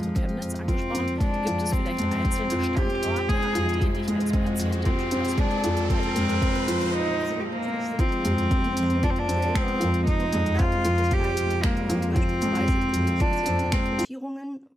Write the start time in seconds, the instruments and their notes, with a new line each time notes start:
Already playing: cello F3, felt piano F3 G#3, riser
0.03 double bass section F2, closed hi-hat
0.16 felt piano C4, kick, closed hi-hat
0.29 closed hi-hat
0.41 double bass section F2, closed hi-hat
0.55 closed hi-hat
0.68 cello C4, felt piano F4, kick, closed hi-hat
0.81 closed hi-hat
0.94 double bass section F2, felt piano C4, closed hi-hat
1.08 closed hi-hat
1.20 felt piano G#3, cello D4, kick, closed hi-hat
1.34 closed hi-hat
1.46 double bass section F2, felt piano F3, closed hi-hat
1.60 closed hi-hat
1.72 cello C4, kick, closed hi-hat
1.86 closed hi-hat
1.98 double bass section F2, felt piano G#3, closed hi-hat
2.11 double bass section F2, closed hi-hat
2.25 felt piano C4, kick, closed hi-hat
2.38 closed hi-hat
2.50 double bass section F2, felt piano F4, closed hi-hat
2.63 closed hi-hat
2.77 felt piano C4, cello G4, kick, closed hi-hat
2.90 closed hi-hat
3.03 double bass section F2, closed hi-hat
3.16 closed hi-hat
3.28 felt piano G#3, cello G#4, kick, closed hi-hat
3.42 closed hi-hat
3.55 double bass section F2, felt piano F3, closed hi-hat
3.69 closed hi-hat
3.81 felt piano F3, cello G#3, kick, closed hi-hat
3.95 closed hi-hat
4.07 double bass section F2, felt piano G#3, closed hi-hat
4.20 double bass section F2, closed hi-hat
4.33 felt piano C4, kick, closed hi-hat
4.46 closed hi-hat
4.59 double bass section F2, closed hi-hat
4.72 closed hi-hat
4.85 cello C4, felt piano F4, kick, closed hi-hat
4.99 closed hi-hat
5.11 double bass section F2, felt piano C4, closed hi-hat
5.25 closed hi-hat
5.38 felt piano G#3, cello D4, kick, closed hi-hat
5.51 closed hi-hat
5.64 double bass section F2, felt piano F3, closed hi-hat
5.77 closed hi-hat
5.90 cello C4, kick, closed hi-hat
6.03 closed hi-hat
6.16 double bass section F2, felt piano G#3, closed hi-hat
6.29 double bass section F2, closed hi-hat
6.41 felt piano C4, kick, closed hi-hat
6.55 closed hi-hat
6.68 double bass section F2, felt piano F4, closed hi-hat
6.81 closed hi-hat
6.95 cello D#4
7.40 cello G4
7.47 cello A#3
7.99 felt piano F3, cello C4, kick, closed hi-hat
8.12 closed hi-hat
8.24 double bass section F2, felt piano G#3, closed hi-hat
8.38 double bass section F2, closed hi-hat
8.51 felt piano C4, kick, closed hi-hat
8.64 closed hi-hat
8.77 double bass section F2, closed hi-hat
8.90 closed hi-hat
9.03 cello D4, felt piano F4, kick, closed hi-hat
9.10 cello C4
9.16 cello D4, closed hi-hat
9.28 double bass section F2, felt piano C4, closed hi-hat
9.42 closed hi-hat
9.54 felt piano G#3, cello C4, finger snap, kick, closed hi-hat
9.68 closed hi-hat
9.80 double bass section F2, felt piano F3, closed hi-hat
9.94 closed hi-hat
10.07 cello D#4, kick, closed hi-hat
10.20 closed hi-hat
10.32 double bass section F2, felt piano G#3, closed hi-hat
10.46 double bass section F2, closed hi-hat
10.59 felt piano C4, cello F4, kick, closed hi-hat
10.72 closed hi-hat
10.85 double bass section F2, felt piano F4, closed hi-hat
10.98 closed hi-hat
11.11 felt piano C4, cello G4, kick, closed hi-hat
11.24 closed hi-hat
11.37 double bass section F2, closed hi-hat
11.50 closed hi-hat
11.64 felt piano G#3, cello A#3, finger snap, kick, closed hi-hat
11.77 closed hi-hat
11.90 double bass section F2, felt piano F3, closed hi-hat
12.02 closed hi-hat
12.15 felt piano F3, cello C4, kick, closed hi-hat
12.29 closed hi-hat
12.42 double bass section F2, felt piano G#3, closed hi-hat
12.54 double bass section F2, closed hi-hat
12.68 felt piano C4, kick, closed hi-hat
12.81 closed hi-hat
12.94 double bass section F2, closed hi-hat
13.07 closed hi-hat
13.20 cello D4, felt piano F4, kick, closed hi-hat
13.33 closed hi-hat
13.46 double bass section F2, felt piano C4, closed hi-hat
13.59 closed hi-hat
13.72 felt piano G#3, cello C4, finger snap, kick, closed hi-hat
13.85 closed hi-hat
13.99 double bass section F2, felt piano F3, closed hi-hat